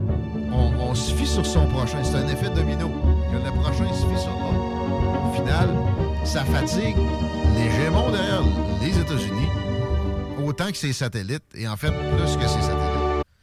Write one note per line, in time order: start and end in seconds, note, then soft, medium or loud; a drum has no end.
0.08 0.13 D2 medium
0.08 2.98 A2 medium
0.08 2.99 A3 medium
0.08 2.99 D4 medium
0.08 0.14 F#4 medium
0.08 2.99 F#4 medium
0.08 2.99 D5 medium
0.08 2.99 A5 medium
0.08 taiko medium
0.33 0.38 D2 soft
0.33 0.38 D2 medium
0.33 0.38 A3 soft
0.45 0.50 D2 soft
0.45 0.52 D4 soft
0.57 0.62 D2 medium
0.57 0.63 D2 medium
0.57 0.62 F#4 medium
0.57 taiko medium
0.69 0.74 D2 soft
0.69 0.76 D4 soft
0.69 taiko low-mid soft
0.82 0.87 D2 soft
0.82 0.88 D2 soft
0.82 0.89 A3 soft
0.94 0.99 D2 soft
0.94 0.99 D4 soft
0.94 taiko low-mid soft
1.06 1.11 D2 medium
1.06 1.11 F#4 medium
1.06 taiko medium
1.18 1.23 D2 soft
1.18 1.24 D4 soft
1.31 1.36 D2 soft
1.31 1.37 A3 medium
1.44 1.48 D2 medium
1.44 1.49 D4 medium
1.55 1.60 D2 medium
1.55 1.61 D2 medium
1.55 1.62 F#4 medium
1.55 taiko loud
1.80 1.85 D2 medium
1.80 1.86 D2 medium
1.80 1.86 A3 soft
1.92 1.97 D2 medium
1.92 1.99 D4 soft
2.03 2.09 D2 medium
2.03 2.10 D2 medium
2.03 2.11 F#4 medium
2.03 taiko medium
2.16 2.21 D2 medium
2.16 2.24 D4 medium
2.16 taiko low-mid soft
2.28 2.33 D2 soft
2.28 2.34 D2 medium
2.33 2.38 A3 medium
2.41 2.46 D2 soft
2.41 2.49 D4 medium
2.41 taiko low-mid soft
2.53 2.58 D2 medium
2.53 taiko medium
2.58 2.62 F#4 medium
2.66 2.71 D2 medium
2.70 2.74 D4 medium
2.79 2.83 D2 medium
2.79 2.84 D2 medium
2.79 2.86 A3 medium
2.90 2.95 D2 medium
2.90 2.98 D4 medium
3.02 3.08 F#1 medium
3.02 3.08 F#2 medium
3.02 5.93 C#3 medium
3.02 5.93 F#3 medium
3.02 5.94 A#3 medium
3.02 5.94 F#4 medium
3.02 5.93 C#5 medium
3.02 5.96 A#5 medium
3.02 taiko medium
3.06 3.11 F#4 medium
3.27 3.33 F#1 medium
3.27 3.32 F#2 medium
3.27 3.35 A#3 medium
3.40 3.45 F#2 medium
3.40 3.47 C#4 medium
3.53 3.57 F#1 medium
3.53 3.58 F#2 medium
3.53 3.59 F#4 medium
3.53 taiko medium
3.65 3.70 F#2 medium
3.65 3.72 C#4 medium
3.65 taiko low-mid soft
3.77 3.82 F#1 medium
3.77 3.82 F#2 medium
3.77 3.82 A#3 medium
3.90 3.95 F#2 medium
3.90 3.94 C#4 medium
3.90 taiko low-mid medium
4.01 4.06 F#1 medium
4.01 4.07 F#2 medium
4.01 4.07 F#4 medium
4.01 taiko medium
4.13 4.19 F#2 medium
4.13 4.18 C#4 medium
4.25 4.30 F#1 medium
4.25 4.31 F#2 medium
4.25 4.31 A#3 medium
4.38 4.44 F#2 medium
4.38 4.43 C#4 medium
4.49 4.54 F#1 medium
4.49 4.55 F#2 medium
4.49 4.56 F#4 medium
4.49 taiko medium
4.74 4.80 F#1 medium
4.74 4.79 F#2 medium
4.74 4.80 A#3 medium
4.86 4.91 F#2 medium
4.86 4.91 C#4 medium
4.98 5.03 F#1 loud
4.98 5.03 F#2 medium
4.98 5.05 F#4 medium
4.98 taiko medium
5.10 5.15 F#2 medium
5.10 5.17 C#4 medium
5.10 taiko low-mid soft
5.23 5.28 F#1 medium
5.23 5.28 F#2 medium
5.23 5.28 A#3 medium
5.35 5.40 F#2 medium
5.35 5.41 C#4 medium
5.35 taiko low-mid soft
5.48 5.53 F#1 medium
5.48 5.53 F#2 medium
5.48 5.53 F#4 medium
5.48 taiko medium
5.60 5.65 F#2 medium
5.60 5.65 C#4 medium
5.60 taiko low-mid medium
5.72 5.77 F#1 medium
5.72 5.77 F#2 medium
5.72 5.78 A#3 medium
5.72 taiko low-mid medium
5.85 5.90 F#2 medium
5.85 5.90 C#4 medium
5.85 taiko low medium
5.96 6.02 D#2 medium
5.96 8.75 D#3 medium
5.96 8.75 G3 medium
5.96 8.75 A#3 loud
5.96 8.75 D#4 loud
5.96 6.03 G4 medium
5.96 8.91 D#5 medium
5.96 8.87 A#5 medium
5.96 taiko loud
6.21 6.26 D#2 medium
6.21 6.28 A#3 medium
6.34 6.39 D#2 medium
6.34 6.39 D#4 medium
6.46 6.51 D#2 medium
6.46 6.52 G4 loud
6.46 taiko medium
6.58 6.63 D#2 medium
6.58 6.65 D#4 medium
6.58 taiko low-mid soft
6.71 6.76 D#2 medium
6.71 6.77 A#3 medium
6.84 6.89 D#2 medium
6.84 6.88 D#4 medium
6.84 taiko low-mid soft
6.95 7.00 D#2 medium
6.95 7.01 D#2 medium
6.95 7.01 G4 medium
6.95 taiko medium
7.08 7.13 D#2 medium
7.08 7.13 D#4 medium
7.19 7.24 D#2 medium
7.19 7.25 D#2 medium
7.19 7.25 A#3 medium
7.32 7.37 D#2 medium
7.32 7.37 D#4 medium
7.43 7.49 D#2 medium
7.43 7.50 D#2 medium
7.43 7.50 G4 medium
7.43 taiko loud
7.69 7.74 D#2 medium
7.69 7.75 D#2 medium
7.69 7.75 A#3 medium
7.80 7.86 D#2 medium
7.80 7.87 D#4 medium
7.92 7.97 D#2 medium
7.92 8.00 D#2 medium
7.92 7.98 G4 medium
7.92 taiko medium
8.06 8.11 D#2 medium
8.06 8.11 D#4 medium
8.06 taiko low-mid soft
8.17 8.22 D#2 soft
8.17 8.24 D#2 medium
8.17 8.24 A#3 medium
8.30 8.36 D#2 soft
8.30 8.36 D#4 medium
8.30 taiko low-mid soft
8.43 8.47 D#2 medium
8.43 8.49 D#2 medium
8.43 8.49 G4 medium
8.43 taiko medium
8.55 8.60 D#2 medium
8.55 8.62 D#4 medium
8.67 8.72 D#2 medium
8.67 8.73 A#3 medium
8.80 8.85 D#2 medium
8.80 8.85 D#4 medium
8.91 8.97 G1 medium
8.91 8.96 G2 medium
8.91 10.35 D3 medium
8.91 10.35 G3 medium
8.91 10.35 B3 medium
8.91 10.36 G4 medium
8.91 8.98 G4 medium
8.91 10.37 D5 medium
8.91 10.39 B5 medium
8.91 taiko medium
9.16 9.22 G1 soft
9.16 9.21 G2 medium
9.16 9.23 B3 medium
9.28 9.33 G2 medium
9.28 9.35 D4 soft
9.40 9.45 G1 medium
9.40 9.46 G2 medium
9.40 9.47 G4 medium
9.40 taiko medium
9.54 9.58 G2 soft
9.54 9.60 D4 medium
9.54 taiko low-mid soft
9.66 9.71 G1 soft
9.66 9.71 G2 soft
9.66 9.73 B3 soft
9.78 9.84 G2 soft
9.78 9.85 D4 soft
9.78 taiko low-mid soft
9.90 9.95 G1 medium
9.90 9.96 G2 medium
9.90 9.97 G4 medium
9.90 taiko medium
10.03 10.07 G2 soft
10.03 10.09 D4 soft
10.14 10.19 G1 soft
10.14 10.20 G2 soft
10.14 10.22 B3 soft
10.28 10.33 G2 soft
10.28 10.34 D4 soft
11.85 13.23 D2 medium
11.85 13.23 D3 medium
11.85 13.23 D4 medium
11.85 13.23 F#4 medium
11.85 13.23 A4 medium
11.85 11.99 A4 medium
11.85 13.23 D5 medium
11.85 11.97 D5 medium
11.85 13.23 D5 medium
11.85 11.98 F#5 medium
11.85 taiko medium
11.89 13.23 D3 medium
11.89 13.23 A3 medium
11.98 12.12 F#4 medium
11.98 12.11 F#5 medium
11.98 12.11 A5 medium
12.10 12.24 A4 medium
12.10 12.23 D5 medium
12.10 12.23 F#5 medium
12.10 taiko low medium
12.23 12.36 F#4 medium
12.23 12.35 F#5 medium
12.23 12.36 A5 medium
12.36 12.49 A4 medium
12.36 12.47 D5 soft
12.36 12.48 F#5 medium
12.47 12.60 F#5 soft
12.47 12.60 A5 soft
12.47 taiko low medium
12.51 12.62 F#4 medium
12.59 12.72 D5 medium
12.59 12.72 F#5 medium
12.63 12.74 A4 soft
12.72 12.86 F#4 medium
12.72 12.85 F#5 medium
12.72 12.84 A5 soft
12.84 12.97 A4 soft
12.84 12.96 D5 medium
12.84 12.96 F#5 medium
12.96 13.11 F#4 soft
12.96 13.09 F#5 medium
12.96 13.09 A5 medium
13.08 13.22 A4 medium
13.08 13.22 D5 medium
13.08 13.21 F#5 medium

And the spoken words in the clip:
on, se fie sur son prochain. C'est un effet domino. Que le prochain se fie sur l'autre. Au final, ça fatigue l'hégémon derrière les États-Unis autant que ses satellites, et en fait, plus que ses satellites.